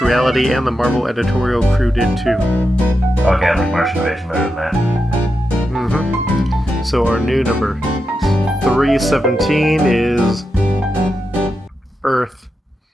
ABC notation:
X:1
M:3/4
L:1/16
Q:"Swing" 1/4=154
K:G
V:1 name="Felt piano"
z12 | z4 d4 f2 e2 | ^d4 z2 f4 a2 | [fg]2 f4 z2 f4 |
_a2 g2 a4 z2 =a2- | a2 c'2 b2 a4 z2 | z8 c'2 _b2 | a2 g2 f2 e2 d2 c2 |
[_B=B]2 g2 f4 z4 | z2 g2 f4 z4 |]
V:2 name="Accordion"
d2 f2 z8 | z12 | z12 | z12 |
z12 | z12 | z12 | z12 |
z12 | z12 |]
V:3 name="Steel-string acoustic guitar"
[D,A,CFA]2 z2 [D,A,CFA] z3 [D,A,CFA] z3 | [D,F,B,DG]2 z2 [D,F,B,DG] z3 [D,F,B,DG] z3 | [B,,F,A,^DFB]2 z2 [B,,F,A,DFB] z3 [B,,F,A,DFB] z3 | [E,G,DEB]2 z2 [E,G,DEB] z3 [E,G,DEB] z3 |
[=F,_A,D=F_B]2 z2 [F,A,DFB] z3 [F,A,DFB] z3 | [E,G,CEA]2 z2 [E,G,CEA] z3 [E,G,CEA] z3 | [D,A,CFA]2 z2 [D,A,CFA] z3 [D,A,CFA] z3 | [D,F,B,DG]2 z2 [D,F,B,DG] z3 [D,F,B,DG] z3 |
[D,F,B,DG]2 z2 [D,F,B,DG] z3 [D,F,B,DG] z3 | [D,F,B,DG]2 z2 [D,F,B,DG] z3 [D,F,B,DG] z3 |]
V:4 name="Steel-string acoustic guitar"
[D,A,CFA]2 z2 [D,A,CFA] z3 [D,A,CFA] z3 | [D,F,B,DG]2 z2 [D,F,B,DG] z3 [D,F,B,DG] z3 | [B,,F,A,^DF]2 z2 [B,,F,A,DF] z3 [B,,F,A,DF] z3 | [E,B,DG]2 z2 [E,B,DG] z3 [E,B,DG] z3 |
[=F,_A,D=F_B]2 z2 [F,A,DFB] z3 [F,A,DFB] z3 | [E,G,CEA]2 z2 [E,G,CEA] z3 [E,G,CEA] z3 | [D,A,CFA]2 z2 [D,A,CFA] z3 [D,A,CFA] z3 | [D,F,B,DG]2 z2 [D,F,B,DG] z3 [D,F,B,DG] z3 |
[D,F,B,DG]2 z2 [D,F,B,DG] z3 [D,F,B,DG] z3 | [D,F,B,DG]2 z2 [D,F,B,DG] z3 [D,F,B,DG] z3 |]
V:5 name="Upright bass" clef=bass
D,,12 | G,,,4 G,,,4 A,,,4 | B,,,12 | E,,12 |
_B,,,12 | A,,,4 B,,,4 C,,4 | D,,12 | G,,,12 |
D,,12 | G,,,12 |]